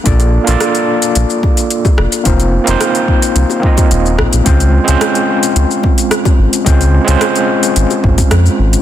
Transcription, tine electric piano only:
0.04 A#3 D4 F4 A4 D5
0.44 A#3 D4 F4
0.49 A4 D5
2.24 A#3 C4 D#4 F4 C5
2.64 A#3 C4 D#4
2.69 F4 C5
3.60 A#3 C4 D#4
3.65 F4 D#5
4.44 G#3 C4 C#4 F4 C5
4.84 G#3 C4 C#4
4.89 F4 C5
6.64 G#3 C4 C#4 F4 C5
7.04 G#3 C4 C#4
7.09 F4 C5

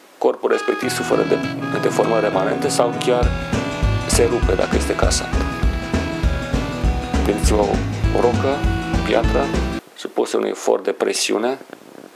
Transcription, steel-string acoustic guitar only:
0.82 E2
1.11 D3 G#3 B3 E4
1.30 B3 E4
1.43 B2
1.72 D3 G#3 B3 E4
1.90 B3 E4
2.03 E2
2.33 D3 G#3 B3 E4
2.51 B3 E4
2.63 B2
2.93 D3 G#3 B3 E4
3.11 B3 E4
3.52 D3 G#3 B3 E4
3.83 B2
4.12 D3 G#3 B3 E4
4.30 B3 E4
4.43 E2
4.72 D3 G#3 B3 E4
4.90 B3 E4
5.03 B2
5.33 D3 G#3 B3 E4
5.50 B3 E4
5.63 E2
5.92 D3 G#3 B3 E4
6.23 B2
6.53 D3 G#3 B3 E4
6.71 B3 E4
6.84 E2
7.13 D3 G#3 B3 E4
7.31 B3 E4
7.44 F#2
7.74 G#2
8.04 A2
8.33 E3 G3 C#4 E4
8.51 C#4 E4
8.64 E2
8.94 E3 G3 C#4 E4
9.12 C#4 E4
9.24 A2
9.53 E3 G3 C#4 E4
9.71 C#4 E4

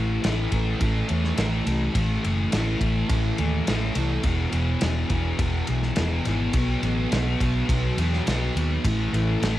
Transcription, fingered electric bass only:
Already playing: A1
0.24 A1
0.52 A1
0.80 A1
1.10 E2
1.38 A1
1.66 C2
1.95 A1
2.25 F#1
2.53 A1
2.81 A1
3.09 A1
3.39 D#2
3.68 A1
3.96 C2
4.24 E1
4.53 E1
4.82 E1
5.10 E1
5.39 E1
5.69 B1
5.97 E1
6.27 G#1
6.54 B1
6.83 A1
7.12 B1
7.41 B1
7.69 B1
7.97 E2
8.27 B1
8.55 D#2
8.85 A1
9.13 A1
9.42 A1

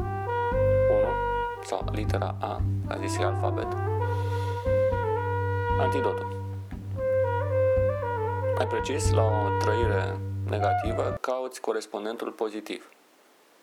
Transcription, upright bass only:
0.00 G2
0.52 G1
1.81 G1
2.07 G2
2.59 G2
2.84 G2
3.62 G2
4.66 G2
4.92 G2
5.70 G2
6.72 G2
6.98 G2
7.76 G2
8.79 G2
9.04 G2
9.82 G2
10.85 G2
11.11 G2

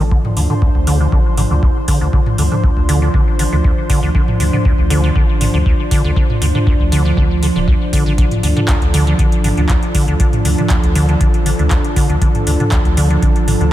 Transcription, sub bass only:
0.00 A1
0.37 D2
0.75 D2
1.12 A1
1.51 D2
2.01 D2
2.38 D2
2.77 D2
3.14 A1
3.52 D2
4.03 D2
4.40 D2
4.78 D2
5.16 A1
5.54 D2
6.04 D2
6.42 D2
6.80 D2
7.17 D2
7.56 D1
8.06 A1
8.43 D2
8.82 D2
9.19 A1
9.57 D2
10.08 D2
10.45 D2
10.83 D2
11.21 A1
11.59 D2
12.10 D2
12.47 D2
12.85 D2
13.22 A1
13.61 D2

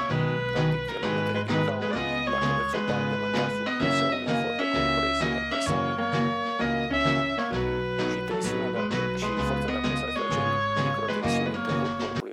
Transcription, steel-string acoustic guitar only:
0.10 B2 D#3 F#3 B3 D#4 G#4
0.56 B2 D#3 F#3 B3 D#4 G#4
1.03 B2 D#3 F#3 B3 D#4 G#4
1.48 B2 D#3 F#3 B3 D#4 G#4
1.95 C#3 G#3 B3 F4 G#4
2.41 C#3 G#3 B3 F4 G#4
2.87 C#3 G#3 B3 F4 G#4
3.33 C#3 G#3 B3 F4 G#4
3.80 C#3 E3 A#3 C#4 F#4
4.26 C#3 E3 A#3 C#4 F#4
4.73 C#3 E3 A#3 C#4 F#4
5.20 C#3 E3 A#3 C#4 F#4
5.66 C#3 E3 A#3 C#4 F#4
6.12 C#3 E3 A#3 C#4 F#4
6.59 C#3 E3 A#3 C#4 F#4
7.04 C#3 E3 A#3 C#4 F#4
7.52 B2 F#3 A3 D#4 F#4
7.98 B2 F#3 A3 D#4 F#4
8.45 B2 F#3 A3 D#4 F#4
8.91 B2 F#3 A3 D#4 F#4
9.37 C#3 G#3 B3 F4 G#4
9.84 C#3 G#3 B3 F4 G#4
10.30 C#3 G#3 B3 F4 G#4
10.76 C#3 G#3 B3 F4 G#4
11.23 C#3 E3 A#3 C#4 F#4
11.69 C#3 E3 A#3 C#4 F#4
12.16 C#3 E3 A#3 C#4 F#4

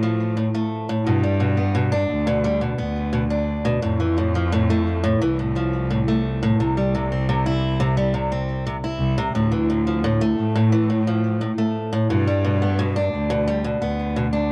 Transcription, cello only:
Already playing: A2
1.06 G2
2.10 D2
2.79 D2
3.83 F2
5.21 C2
6.58 C2
8.99 C2
9.34 D2
10.38 A2
12.10 G2
13.14 D2
13.81 D2

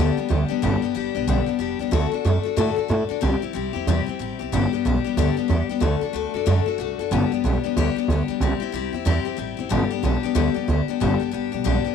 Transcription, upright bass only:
Already playing: D2
0.18 muted upright bass stroke
0.30 D2
0.51 muted upright bass stroke
0.63 G1
0.82 muted upright bass stroke
0.95 G1
1.15 B1
1.27 B1
1.48 muted upright bass stroke
1.59 F1
1.79 C#2
1.92 D2
2.13 muted upright bass stroke
2.25 F#2
2.45 muted upright bass stroke
2.57 A2
2.77 muted upright bass stroke
2.90 A2
3.10 muted upright bass stroke
3.22 C2
3.43 muted upright bass stroke
3.55 C2
3.75 E2
3.87 E2
4.07 muted upright bass stroke
4.19 A1
4.40 C2
4.52 G1
4.73 muted upright bass stroke
4.85 B1
5.05 muted upright bass stroke
5.17 D2
5.37 muted upright bass stroke
5.49 E2
5.69 muted upright bass stroke
5.81 D2
6.02 muted upright bass stroke
6.14 D2
6.34 F#2
6.47 F#2
6.66 muted upright bass stroke
6.79 C2
6.99 F#1
7.11 G1
7.31 muted upright bass stroke
7.44 B1
7.64 muted upright bass stroke
7.76 D2
7.96 muted upright bass stroke
8.08 D2
8.28 muted upright bass stroke
8.40 C2
8.60 muted upright bass stroke
8.73 C2
8.93 E2
9.06 E2
9.26 muted upright bass stroke
9.38 A1
9.59 F#1
9.71 G1
10.03 B1
10.24 muted upright bass stroke
10.35 D2
10.55 muted upright bass stroke
10.68 D2
10.88 muted upright bass stroke
11.01 G1
11.21 muted upright bass stroke
11.33 G1
11.53 B1
11.66 B1
11.85 muted upright bass stroke

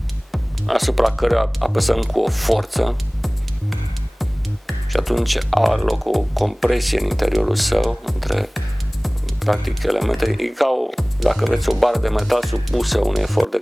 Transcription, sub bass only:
0.10 G#1
0.46 G#1
0.58 G#2
1.06 G#1
1.19 G#1
1.55 G#1
1.67 G#2
1.92 G#1
2.03 G#1
2.40 G#1
2.51 G#2
3.00 G#1
3.12 G#1
3.48 G#1
3.61 G#2
3.85 G#1
3.97 G#1
4.33 G#1
4.45 G#2
4.93 G#1
5.06 G#1
5.42 G#1
5.54 G#2
5.79 G#1
5.90 G#1
6.27 G#1
6.38 G#2
6.87 G#1
7.00 G#1
7.35 G#1
7.48 G#2
7.72 G#1
7.84 G#1
8.21 G#1
8.32 G#2
8.81 G#1
8.93 G#1
9.29 G#1
9.41 G#2
9.66 G#1
9.77 G#1
10.14 G#1
10.26 G#2
11.22 G#1
11.35 G#2
11.59 G#1
11.71 G#1
12.08 G#1
12.19 G#2
12.68 G#1
12.80 G#1
13.16 G#1
13.29 G#2

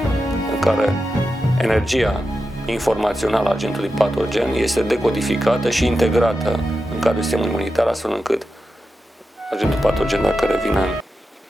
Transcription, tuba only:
0.04 F#1
0.32 F#1
0.60 F#1
0.88 F#1
1.15 F#1
1.43 F#1
1.70 F#1
1.98 C#2
2.52 C#2
3.07 C#2
3.89 C#2
4.43 C#2
4.97 C#2
5.77 D#2
6.31 D#2
6.86 D#2
9.64 C#2
9.92 C#2
10.19 C#2
10.73 C#2

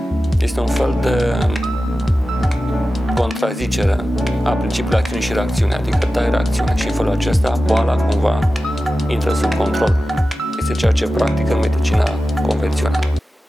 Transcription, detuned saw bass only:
0.11 D2
0.33 B1
1.42 B1
2.08 B1
3.60 B1
3.83 B1
4.92 B1
5.57 B1
6.67 A1
7.33 D2
8.42 D2
9.08 D2
10.61 D2
10.84 D2
11.93 D2
12.58 D2

